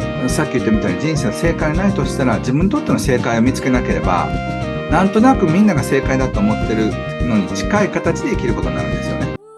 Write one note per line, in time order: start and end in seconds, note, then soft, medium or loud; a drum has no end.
0.00 0.19 D#3 medium
0.00 0.19 A#3 medium
0.00 0.60 A#3 medium
0.00 0.20 D4 medium
0.00 0.10 D#4 medium
0.00 0.20 G4 medium
0.00 0.58 D#5 loud
0.00 ride bell medium
0.00 high conga soft
0.00 shekere loud
0.15 0.39 F3 medium
0.15 0.39 A#3 medium
0.15 0.39 D#4 medium
0.15 0.40 G4 loud
0.15 high conga medium
0.28 0.42 D#2 loud
0.28 0.52 G4 medium
0.28 kick medium
0.28 snare soft
0.28 open hi-hat medium
0.28 low conga medium
0.28 shekere soft
0.43 0.62 A#3 soft
0.43 0.62 D4 medium
0.43 0.62 G4 medium
0.43 ride bell medium
0.43 claves medium
0.43 shekere medium
0.58 0.92 G2 medium
0.58 1.07 A#3 medium
0.58 1.06 D#5 loud
0.58 ride bell medium
0.58 high conga soft
0.58 shekere medium
0.73 1.02 F3 medium
0.73 1.03 A#3 medium
0.73 1.03 D#4 medium
0.73 0.85 F4 medium
0.73 1.03 F4 medium
0.73 kick medium
0.86 1.05 D#3 medium
0.86 1.05 A#3 medium
0.86 1.05 D4 medium
0.86 1.11 D#4 medium
0.86 1.06 G4 medium
0.86 snare medium
0.86 ride bell medium
0.86 claves medium
0.86 shekere medium
1.02 1.20 G3 medium
1.02 1.18 C5 medium
1.02 muted fingered electric bass stroke soft
1.02 snare soft
1.02 ride bell medium
1.02 shekere soft
1.15 1.28 C2 medium
1.15 1.64 A#3 medium
1.15 1.28 F4 medium
1.15 1.61 D#5 loud
1.15 ride bell medium
1.15 high conga medium
1.15 shekere medium
1.30 1.49 A#3 soft
1.30 1.49 D4 medium
1.30 1.42 D#4 medium
1.30 1.49 G4 medium
1.30 claves medium
1.44 1.68 C2 medium
1.44 1.69 F3 medium
1.44 1.69 A#3 medium
1.44 1.68 D#4 medium
1.44 1.69 D#4 medium
1.44 1.69 A#4 medium
1.44 kick medium
1.44 ride bell medium
1.44 high conga medium
1.44 low conga medium
1.44 shekere soft
1.59 2.76 G3 medium
1.59 2.75 C5 medium
1.59 kick medium
1.59 ride bell medium
1.59 shekere medium
1.73 2.41 C2 medium
1.73 1.92 D#3 medium
1.73 1.93 A#3 medium
1.73 1.93 D4 medium
1.73 1.93 G4 medium
1.73 kick loud
1.73 ride bell medium
1.73 high conga soft
1.73 claves medium
1.73 shekere medium
1.89 snare soft
1.89 shekere medium
2.02 2.32 F3 medium
2.02 2.32 A#3 medium
2.02 2.32 D#4 medium
2.02 2.26 F4 medium
2.02 2.33 G4 loud
2.02 kick medium
2.02 snare medium
2.02 ride bell medium
2.02 high conga loud
2.19 snare medium
2.19 shekere soft
2.32 2.49 D#3 medium
2.32 2.50 A#3 medium
2.32 2.50 D4 medium
2.32 2.50 G4 medium
2.32 ride bell medium
2.32 high conga soft
2.32 claves medium
2.32 shekere loud
2.46 high conga medium
2.60 2.72 D#2 loud
2.60 kick medium
2.60 open hi-hat medium
2.60 low conga medium
2.60 shekere soft
2.75 3.04 F3 medium
2.75 2.93 A#3 medium
2.75 3.05 A#3 medium
2.75 2.92 D4 medium
2.75 2.99 D#4 medium
2.75 3.05 D#4 medium
2.75 2.92 G4 medium
2.75 3.06 G4 loud
2.75 ride bell medium
2.75 claves medium
2.75 shekere medium
2.88 3.23 G2 loud
2.88 ride bell medium
2.88 high conga medium
2.88 shekere medium
3.04 kick medium
3.04 high conga medium
3.17 3.36 D#3 medium
3.17 3.36 A#3 medium
3.17 3.31 D4 medium
3.17 3.36 D4 medium
3.17 3.36 G4 medium
3.17 snare medium
3.17 ride bell medium
3.17 claves medium
3.17 shekere medium
3.33 3.56 D#4 medium
3.33 muted fingered electric bass stroke soft
3.33 snare soft
3.33 high conga medium
3.33 shekere soft
3.45 3.58 C2 medium
3.45 3.69 F3 medium
3.45 3.70 A#3 medium
3.45 3.70 D#4 medium
3.45 3.70 G4 medium
3.45 4.06 C5 loud
3.45 ride bell medium
3.45 low conga loud
3.45 shekere loud
3.50 4.08 G3 medium
3.61 3.79 A#3 soft
3.61 3.79 D4 soft
3.61 3.78 G4 medium
3.61 3.85 G4 medium
3.61 snare soft
3.61 claves medium
3.74 3.98 C2 medium
3.74 kick medium
3.74 ride bell medium
3.74 low conga medium
3.74 shekere soft
3.89 4.02 D#4 medium
3.89 kick medium
3.89 low conga medium
3.89 shekere medium
4.03 4.71 C2 medium
4.03 4.21 D#3 medium
4.03 4.33 F3 medium
4.03 4.21 A#3 medium
4.03 4.33 A#3 medium
4.03 4.65 C4 loud
4.03 4.22 D4 medium
4.03 4.33 D#4 medium
4.03 4.27 G4 loud
4.03 4.22 G4 medium
4.03 4.33 G4 medium
4.03 4.65 F5 loud
4.03 kick loud
4.03 ride bell medium
4.03 high conga soft
4.03 low conga medium
4.03 claves medium
4.03 shekere medium
4.18 snare soft
4.18 shekere medium
4.30 kick medium
4.30 ride bell medium
4.30 high conga medium
4.34 snare medium
4.47 4.71 D#4 medium
4.47 snare medium
4.47 shekere soft
4.60 4.79 D#3 medium
4.60 4.79 A#3 medium
4.60 5.20 A#3 medium
4.60 4.79 D4 medium
4.60 4.79 G4 medium
4.60 5.20 D#5 loud
4.60 ride bell medium
4.60 high conga soft
4.60 claves medium
4.60 shekere medium
4.75 4.99 F3 medium
4.75 4.99 A#3 medium
4.75 5.00 D#4 medium
4.75 5.00 G4 medium
4.75 high conga medium
4.89 5.02 D#2 loud
4.89 5.13 G4 medium
4.89 kick medium
4.89 open hi-hat medium
4.89 high conga medium
4.89 low conga medium
4.89 shekere soft
5.05 5.23 A#3 soft
5.05 5.22 D4 soft
5.05 5.22 G4 medium
5.05 ride bell medium
5.05 claves medium
5.05 shekere medium
5.17 5.53 G2 loud
5.17 5.67 D#5 loud
5.17 ride bell medium
5.17 high conga soft
5.17 shekere medium
5.22 5.67 A#3 medium
5.33 5.62 F3 medium
5.33 5.63 A#3 medium
5.33 5.63 D#4 medium
5.33 5.44 F4 medium
5.33 5.63 G4 loud
5.33 kick medium
5.47 5.65 D#3 medium
5.47 5.65 A#3 medium
5.47 5.65 D4 medium
5.47 5.71 D#4 medium
5.47 5.66 G4 medium
5.47 snare medium
5.47 ride bell medium
5.47 claves medium
5.47 shekere loud
5.63 5.78 G3 medium
5.63 5.78 C5 medium
5.63 muted fingered electric bass stroke soft
5.63 snare soft
5.63 ride bell medium
5.63 shekere soft
5.74 5.88 C2 loud
5.74 5.87 F4 medium
5.74 6.31 C5 loud
5.74 ride bell soft
5.74 high conga medium
5.74 shekere medium
5.80 6.32 G3 medium
5.89 6.08 A#3 soft
5.89 6.08 D4 medium
5.89 6.01 D#4 medium
5.89 6.08 G4 medium
5.89 claves medium
6.03 6.27 C2 medium
6.03 6.27 F3 medium
6.03 6.27 A#3 medium
6.03 6.27 D#4 medium
6.03 6.28 D#4 medium
6.03 6.28 G4 medium
6.03 kick medium
6.03 ride bell medium
6.03 high conga medium
6.03 low conga medium
6.03 shekere soft
6.20 kick medium
6.20 snare soft
6.20 ride bell medium
6.20 shekere medium
6.33 7.00 C2 medium
6.33 6.51 D#3 medium
6.33 6.51 A#3 medium
6.33 6.51 D4 medium
6.33 6.52 G4 medium
6.33 6.88 F5 loud
6.33 kick loud
6.33 ride bell medium
6.33 high conga soft
6.33 low conga medium
6.33 claves medium
6.33 shekere medium
6.39 6.90 C4 loud
6.50 snare soft
6.50 shekere loud
6.61 6.91 F3 medium
6.61 6.91 A#3 medium
6.61 6.91 D#4 medium
6.61 6.85 F4 medium
6.61 6.91 G4 loud
6.61 kick medium
6.61 snare medium
6.61 ride bell medium
6.61 high conga loud
6.61 low conga medium
6.78 snare medium
6.78 shekere soft
6.90 7.09 A#3 medium
6.90 7.09 G4 medium
6.90 7.45 D#5 loud
6.90 muted clean electric guitar stroke medium
6.90 ride bell medium
6.90 claves medium
6.90 shekere medium
6.94 7.46 A#3 medium
7.06 high conga medium
7.19 7.32 D#2 loud
7.19 kick medium
7.19 open hi-hat medium
7.19 low conga medium
7.19 shekere soft
7.34 7.63 F3 medium
7.34 7.64 A#3 medium
7.34 7.52 A#3 medium
7.34 7.52 D4 medium
7.34 7.58 D#4 medium
7.34 7.64 D#4 medium
7.34 7.52 G4 medium
7.34 7.64 G4 medium
7.34 snare soft
7.34 ride bell medium
7.34 claves medium
7.34 shekere medium
7.48 7.83 G2 loud
7.48 7.90 A#3 medium
7.48 7.90 D#5 loud
7.48 ride bell medium
7.48 high conga soft
7.48 shekere medium
7.64 kick medium
7.75 7.95 D#3 medium
7.75 7.95 A#3 medium
7.75 7.88 D4 medium
7.75 7.95 D4 medium
7.75 7.95 G4 medium
7.75 snare medium
7.75 ride bell medium
7.75 claves medium
7.75 shekere medium
7.92 8.08 G3 medium
7.92 8.15 D#4 medium
7.92 muted fingered electric bass stroke soft
7.92 shekere soft
7.96 8.11 C5 medium
8.05 8.18 C2 loud
8.05 8.63 D#3 medium
8.05 8.29 F3 medium
8.05 8.29 A#3 medium
8.05 8.30 D#4 medium
8.05 8.30 G4 medium
8.05 ride bell medium
8.05 high conga medium
8.05 shekere medium
8.10 8.65 A#4 loud
8.19 8.38 D4 medium
8.19 8.43 G4 medium
8.19 8.38 G4 medium
8.19 snare soft
8.19 claves medium
8.33 8.56 C2 medium
8.33 kick medium
8.33 ride bell medium
8.33 high conga medium
8.33 low conga medium
8.33 shekere soft
8.48 8.59 D#4 medium
8.48 kick medium
8.48 snare soft
8.48 shekere medium
8.61 9.30 C2 loud
8.61 8.81 D#3 medium
8.61 8.91 F3 medium
8.61 8.92 A#3 medium
8.61 8.81 A#3 medium
8.61 8.81 D4 medium
8.61 8.92 D#4 medium
8.61 8.86 G4 loud
8.61 8.81 G4 medium
8.61 8.92 G4 medium
8.61 kick loud
8.61 ride bell medium
8.61 claves medium
8.61 shekere medium
8.66 9.25 A#3 medium
8.66 9.25 D#5 loud
8.78 snare soft
8.78 shekere loud
8.91 kick medium
8.91 snare medium
8.91 ride bell medium
8.91 high conga loud
9.05 9.29 D#4 medium
9.05 snare medium
9.05 shekere soft
9.20 9.36 D#3 medium
9.20 9.36 G3 medium
9.20 9.36 A#3 medium
9.20 9.36 D4 medium
9.20 9.36 G4 medium
9.20 9.36 C5 loud
9.20 ride bell medium
9.20 high conga soft
9.20 claves medium
9.20 shekere loud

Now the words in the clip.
さっき言ったみたいに人生は正解ないとしたら、自分にとっての正解を見つけなければ、なんとなくみんなが正解だと思ってるのに近い形で生きることになるんですよね。